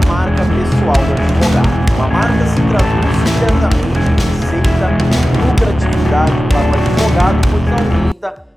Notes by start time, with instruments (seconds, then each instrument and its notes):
0.02 picked electric bass E1, clean electric guitar E2, kick, floor tom
0.26 clean electric guitar G#3
0.37 floor tom
0.49 picked electric bass E1, clean electric guitar E3
0.72 picked electric bass E1, clean electric guitar G#3, mid tom
0.94 picked electric bass E1, clean electric guitar E4, kick, floor tom
1.17 picked electric bass E1, clean electric guitar G#3, floor tom
1.29 floor tom
1.41 picked electric bass E1, clean electric guitar B3, snare
1.53 mid tom
1.64 picked electric bass E1, clean electric guitar E3, kick, floor tom
1.87 picked electric bass A1, clean electric guitar A2, kick, floor tom
2.10 picked electric bass A1, clean electric guitar C#4
2.22 floor tom
2.34 picked electric bass A1, clean electric guitar A3
2.57 picked electric bass A1, clean electric guitar C#4, mid tom
2.79 picked electric bass A1, clean electric guitar A4, kick, floor tom
3.03 picked electric bass A1, clean electric guitar C#4, floor tom
3.14 floor tom
3.26 picked electric bass A1, clean electric guitar E4, snare
3.37 mid tom
3.49 picked electric bass D#1, clean electric guitar A3, kick, floor tom
3.71 picked electric bass E1, clean electric guitar E2, kick, floor tom
3.83 floor tom
3.95 clean electric guitar G#3, floor tom
4.06 floor tom
4.17 picked electric bass E1, clean electric guitar E3, kick, snare
4.42 picked electric bass E1, clean electric guitar G#3, mid tom
4.65 picked electric bass E1, clean electric guitar E4, kick, floor tom
4.88 picked electric bass E1, clean electric guitar G#3
5.00 floor tom, mid tom
5.11 picked electric bass E1, clean electric guitar B3, snare
5.23 floor tom, mid tom
5.35 picked electric bass C#1, clean electric guitar E3, floor tom, mid tom
5.57 picked electric bass D1, clean electric guitar D2, kick, floor tom
5.81 picked electric bass D1, clean electric guitar F#3
5.93 floor tom
6.05 picked electric bass D1, clean electric guitar D3
6.27 picked electric bass D1, clean electric guitar F#3, mid tom
6.51 picked electric bass D1, clean electric guitar D4, kick, floor tom
6.73 picked electric bass D1, clean electric guitar F#3, floor tom
6.86 floor tom
6.97 picked electric bass D1, clean electric guitar A3, snare
7.09 mid tom
7.20 picked electric bass D1, clean electric guitar D3, kick, floor tom
7.43 picked electric bass E1, clean electric guitar E2, kick, floor tom
7.67 clean electric guitar G#3
7.78 floor tom
7.90 picked electric bass E1, clean electric guitar E3